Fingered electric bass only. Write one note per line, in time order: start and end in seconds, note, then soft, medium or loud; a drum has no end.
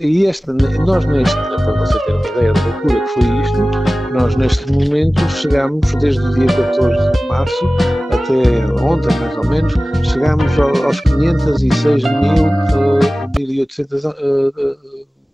0.60 1.41 G#1 medium
1.57 1.72 F#1 medium
1.75 1.87 G#1 medium
2.08 2.20 F#1 medium
2.41 2.68 F#1 medium
3.21 4.02 G#1 medium
4.19 4.34 F#1 medium
4.37 4.49 G#1 medium
4.52 muted fingered electric bass stroke soft
4.70 4.82 F#1 medium
5.02 5.29 F#1 medium
5.83 6.64 G1 medium
6.81 6.96 F1 medium
6.99 7.11 G1 medium
7.31 7.44 F1 medium
7.64 7.91 F1 medium
8.45 9.26 C2 medium
9.43 9.57 A#1 medium
9.61 9.73 G#1 medium
9.93 10.05 F1 medium
10.26 10.53 F1 medium
11.06 11.48 C2 medium
11.57 11.69 C2 medium
11.71 12.13 A#2 medium
12.22 13.30 G2 medium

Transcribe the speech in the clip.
E esta, nós, neste, para você ter uma ideia da loucura que foi isto, nós, neste momento, chegamos, desde o dia 14 de março até ontem, mais ou menos, chegamos aos 506 mil, uh, 1.800 uh,